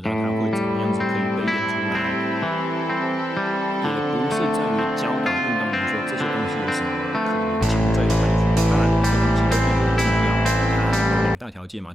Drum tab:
HH |--------|--------|xxxxxxxx|